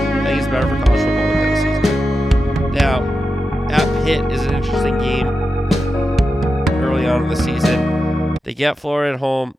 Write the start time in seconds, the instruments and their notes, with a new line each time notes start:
Already playing: fingered electric bass G#1, grand piano G#2 G#3 F4 C#5, cello C#4, tonewheel organ G#4 C#5 F5 C#6
0.62 floor tom
0.86 grand piano G#3 F4 C#5, cello D#4, kick
1.34 fingered electric bass G#1
1.83 fingered electric bass C#2, grand piano G#3 F4 G#4, snare
1.87 cello C#4
2.31 fingered electric bass F1, kick, floor tom
2.56 floor tom
2.79 fingered electric bass F#1, grand piano G#3 F#4 A#4, tonewheel organ A#4 F#5 G#5 C#6, kick, floor tom
3.52 fingered electric bass F#1
3.76 grand piano G#3 F#4 A#4, snare
4.49 floor tom
4.73 grand piano G#3 F#4 A#4, tonewheel organ D#6
5.21 fingered electric bass F#1
5.70 grand piano C#4 A#4, snare
5.94 grand piano F4 C#5
6.18 fingered electric bass C#2, grand piano G#4 F5, kick, floor tom
6.42 grand piano A#4 F#5, floor tom
6.66 fingered electric bass D#2, grand piano D#3 F#3 D#4 C#5, tonewheel organ D#5 C#6, floor tom
7.39 fingered electric bass D#2, floor tom
7.62 grand piano F#3 D#4 D#5, snare